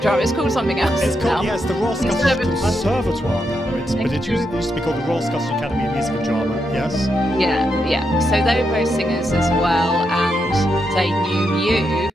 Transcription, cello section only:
0.04 0.12 D#2 soft
0.23 0.31 D#2 soft
0.42 0.50 D#2 soft
0.63 0.71 D#2 soft
0.83 0.91 D#2 soft
1.02 1.10 D#2 soft
1.22 1.30 D#2 soft
1.43 1.51 D#2 soft
1.62 1.70 D#2 soft
1.82 1.90 D#2 soft
2.02 2.10 F2 soft
2.22 2.30 F2 soft
2.42 2.50 F2 soft
2.63 2.71 F2 soft
2.83 2.91 G2 soft
3.03 3.11 G2 soft
3.25 3.33 F2 soft
3.46 3.54 F2 soft
3.68 3.87 A#2 soft
3.89 4.10 A2 soft
4.09 4.17 G2 soft
4.30 4.51 F2 soft
4.50 5.68 A#2 soft
5.73 6.91 D2 soft
6.94 7.71 C2 soft
7.73 8.12 D2 soft
8.11 9.30 D#2 soft
9.30 9.65 F2 soft
9.68 10.04 F2 soft
10.09 10.44 F2 medium
10.48 10.83 G2 medium
10.88 11.23 G2 soft
11.27 11.63 G2 medium
11.67 12.03 D#2 soft

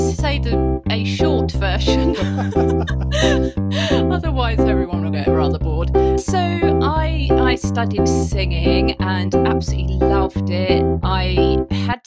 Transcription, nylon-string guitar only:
0.51 0.75 C4 medium
0.51 0.76 E4 medium
0.51 0.76 G4 medium
1.19 1.43 C4 medium
1.19 1.44 E4 medium
1.19 1.44 G4 medium
1.87 2.11 C4 medium
1.87 2.11 E4 medium
1.87 2.11 A4 medium
2.55 2.79 C4 medium
2.55 2.79 E4 medium
2.55 2.79 G4 medium
3.22 3.46 C4 medium
3.22 3.47 E4 medium
3.22 3.47 G4 medium
3.90 4.14 C4 medium
3.90 4.14 E4 medium
3.90 4.15 G4 medium
4.58 4.82 C4 medium
4.58 4.82 E4 medium
4.58 4.82 G4 medium
5.26 5.50 C4 medium
5.26 5.50 E4 medium
5.26 5.50 G4 medium
5.94 6.18 C4 medium
5.94 6.18 E4 medium
5.94 6.18 G4 medium
6.62 6.85 C4 medium
6.62 6.85 E4 medium
6.62 6.86 G4 medium
7.29 7.53 C4 medium
7.29 7.53 E4 medium
7.29 7.54 G4 medium
7.97 8.21 C4 medium
7.97 8.21 E4 medium
7.97 8.22 G4 medium
8.65 8.89 C4 medium
8.65 8.89 E4 medium
8.65 8.89 G4 medium
9.33 9.57 C4 medium
9.33 9.57 E4 medium
9.33 9.57 G4 medium
10.01 10.25 C4 medium
10.01 10.25 E4 medium
10.01 10.25 G4 medium
10.69 10.93 C4 medium
10.69 10.93 E4 medium
10.69 10.93 G4 medium
11.37 11.61 C4 medium
11.37 11.61 E4 medium
11.37 11.61 G4 medium

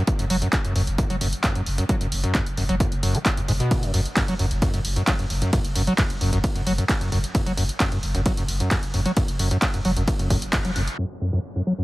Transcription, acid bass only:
0.19 0.25 F#2 medium
0.30 0.37 F#3 medium
0.42 0.48 F#2 medium
0.65 0.74 F#2 medium
0.76 0.82 F#2 loud
0.98 1.05 F#2 medium
1.10 1.16 F#3 medium
1.21 1.28 F#2 medium
1.44 1.53 F#2 medium
1.55 1.62 F#2 loud
1.78 1.84 F#2 medium
1.89 1.96 F#3 medium
2.01 2.07 F#2 medium
2.24 2.33 F#2 medium
2.57 2.64 F#2 medium
2.69 2.75 F#3 medium
2.80 2.87 F#2 medium
3.03 3.16 F#2 loud
3.15 3.18 F#3 loud
3.37 3.41 E2 medium
3.48 3.52 G#2 loud
3.60 3.84 B2 medium
3.83 3.92 F#2 medium
3.94 4.00 F#2 loud
4.17 4.23 F#2 medium
4.28 4.34 F#3 medium
4.39 4.46 F#2 medium
4.62 4.72 F#2 medium
4.74 4.80 F#2 loud
4.96 5.02 F#2 medium
5.08 5.14 F#3 medium
5.19 5.25 F#2 medium
5.42 5.51 F#2 medium
5.53 5.59 F#2 loud
5.76 5.82 F#2 medium
5.87 5.93 F#3 medium
5.98 6.05 F#2 medium
6.21 6.31 F#2 medium
6.33 6.39 F#2 loud
6.55 6.62 F#2 medium
6.67 6.73 F#3 medium
6.78 6.84 F#2 medium
7.01 7.10 F#2 medium
7.12 7.18 F#2 loud
7.35 7.41 F#2 medium
7.46 7.52 F#3 medium
7.57 7.64 F#2 medium
7.80 7.90 F#2 medium
7.92 7.98 F#2 loud
8.15 8.21 F#2 medium
8.26 8.32 F#3 medium
8.37 8.43 F#2 medium
8.60 8.69 F#2 medium
8.94 9.00 F#2 medium
9.06 9.12 F#3 medium
9.17 9.23 F#2 medium
9.39 9.49 F#2 medium
9.51 9.57 F#2 loud
9.74 9.80 F#2 medium
9.85 9.91 F#3 medium
9.97 10.03 F#2 medium
10.19 10.28 F#2 medium
10.30 10.37 F#2 loud
10.53 10.59 F#2 medium
10.65 10.71 F#3 medium
10.76 10.82 F#2 medium
10.98 11.05 F#2 medium
11.21 11.31 F#2 medium
11.33 11.39 F#2 medium
11.56 11.62 F#2 medium
11.67 11.73 F#3 medium
11.78 11.84 F#2 medium

